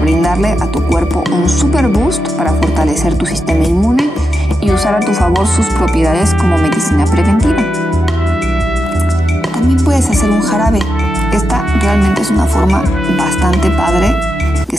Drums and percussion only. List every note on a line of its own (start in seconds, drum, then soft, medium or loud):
0.08 cabasa soft
0.08 claves medium
0.24 high bongo medium
0.24 cabasa medium
0.43 cabasa soft
0.58 kick loud
0.58 cabasa soft
0.77 high bongo medium
0.77 cabasa soft
0.92 kick medium
0.92 cabasa medium
0.92 claves medium
1.11 high bongo medium
1.11 cabasa soft
1.26 cross-stick loud
1.26 cabasa soft
1.45 cabasa soft
1.60 high bongo soft
1.60 cabasa medium
1.78 cabasa soft
1.78 claves medium
1.94 kick loud
1.94 high bongo medium
1.94 cabasa soft
2.13 cabasa soft
2.29 cabasa medium
2.45 high bongo soft
2.45 cabasa soft
2.63 cross-stick loud
2.63 cabasa soft
2.63 claves medium
2.81 high bongo medium
2.81 cabasa soft
2.97 cabasa medium
3.15 kick medium
3.15 cabasa soft
3.31 high bongo soft
3.31 cabasa soft
3.49 cross-stick soft
3.49 cabasa soft
3.49 claves medium
3.65 kick medium
3.65 high bongo medium
3.65 cabasa medium
3.83 cabasa soft
3.99 cross-stick loud
3.99 cabasa soft
4.16 high bongo medium
4.16 cabasa soft
4.33 cabasa medium
4.33 claves medium
4.51 high bongo medium
4.51 cabasa soft
4.67 kick loud
4.67 cabasa soft
4.86 cabasa soft
5.02 cabasa medium
5.02 claves medium
5.20 kick loud
5.20 cabasa soft
5.36 cross-stick loud
5.36 cabasa soft
5.54 cabasa soft
5.70 cabasa medium
5.88 cabasa soft
5.88 claves medium
6.04 cabasa soft
6.22 cabasa soft
6.39 cabasa medium
6.57 cabasa soft
6.72 cross-stick loud
6.72 cabasa soft
6.72 claves medium
6.91 cabasa soft
7.06 cabasa medium
7.24 cabasa soft
7.40 kick loud
7.40 cabasa soft
7.58 cabasa soft
7.58 claves medium
7.74 cabasa medium
7.93 cabasa soft
8.08 cross-stick loud
8.08 cabasa soft
8.26 cabasa soft
8.42 cabasa medium
8.42 claves medium
8.60 kick loud
8.60 cabasa soft
8.76 cabasa soft
8.95 cabasa soft
9.10 cabasa medium
9.29 cabasa soft
9.29 claves medium
9.44 cross-stick loud
9.44 cabasa soft
9.62 cabasa soft
9.78 cabasa medium
9.97 cabasa soft
10.13 kick loud
10.13 cabasa soft
10.13 claves medium
10.31 cabasa soft
10.47 cabasa medium
10.65 kick loud
10.65 cabasa soft
10.81 cross-stick loud
10.81 cabasa soft
10.99 cabasa soft
10.99 claves medium
11.15 cabasa medium
11.34 cabasa soft
11.50 cabasa soft
11.68 cabasa soft
11.83 cabasa medium
11.83 claves medium
12.02 cabasa soft
12.17 cross-stick loud
12.17 cabasa soft
12.36 cabasa soft
12.52 cabasa medium
12.70 cabasa soft
12.70 claves medium
12.86 kick loud
12.86 cabasa soft
13.04 cabasa soft
13.20 cabasa medium
13.38 cabasa soft
13.53 cross-stick loud
13.53 cabasa soft
13.53 claves medium
13.72 cabasa soft
13.88 cabasa medium
14.06 kick loud
14.06 cabasa soft
14.22 cabasa medium
14.40 cabasa soft
14.40 claves medium
14.56 cabasa medium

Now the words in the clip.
brindarle a tu cuerpo un super boost para fortalecer tu sistema inmune y usar a tu favor sus propiedades como medicina preventiva. También puedes hacer un jarabe. Esta realmente es una forma bastante padre que